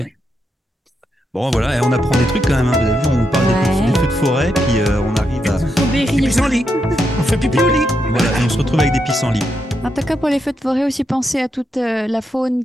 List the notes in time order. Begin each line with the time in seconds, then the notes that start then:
1.53 E1 E3 C#4 E4 G#4, kick, closed hi-hat
1.82 G#4, closed hi-hat
1.98 E1 E4
2.12 E1 F#4 B4, snare, closed hi-hat
2.44 E1 G#4, kick, closed hi-hat
2.59 F#4
2.72 E1 E4 E5, closed hi-hat
3.04 E1 C#4, closed hi-hat
3.20 E4
3.33 G#1 C#4 C#5, snare, closed hi-hat
3.65 F#1 E4, closed hi-hat
3.80 C#4
3.94 E1 E4 B4, kick, closed hi-hat
4.25 G#4, closed hi-hat
4.41 E1 E4
4.55 E1 F#4 C#5, snare, closed hi-hat
4.86 E1 G#4, kick, closed hi-hat
5.02 F#4
5.17 E1 E4, kick, closed hi-hat
5.47 E1 C#4, closed hi-hat
5.62 E4
5.77 G#1 C#4, snare, closed hi-hat
6.07 A1 C3 A3 E4, closed hi-hat
6.23 C4
6.38 E4, kick, closed hi-hat
6.67 F#4 A4, closed hi-hat
6.83 A1 E4
6.98 A1 F#4, snare, closed hi-hat
7.29 A1 G#4, kick, closed hi-hat
7.44 F#4
7.57 A1 E4 C5, closed hi-hat
7.89 A1 C4, closed hi-hat
8.05 E4
8.19 A1 C4, snare, closed hi-hat
8.50 G#1 C4 E4, closed hi-hat
8.65 B3
8.79 A1 E4 F#5, kick, closed hi-hat
9.09 F#4 E5, closed hi-hat
9.26 A1 E4
9.41 A1 F#4, snare, closed hi-hat
9.71 A1 G#4, kick, closed hi-hat
9.86 F#4
10.01 A1 E4, kick, closed hi-hat, high tom
10.31 A1 C4, closed hi-hat, mid tom
10.47 E4
10.62 C2 C4, closed hi-hat, mid tom
10.77 mid tom
10.92 G#1 E4, closed hi-hat, floor tom
11.08 B3, floor tom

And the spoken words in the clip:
Ok. Bon, voilà, et on apprend des trucs quand même. hein. Vous avez vu, on vous parle des, Ouais. des feux de forêt, puis euh, on arrive à. Des pissenlits. On fait pipi au lit. Voilà, et on se retrouve avec des pissenlits. En tout cas, pour les feux de forêt, aussi pensez à toute euh, la faune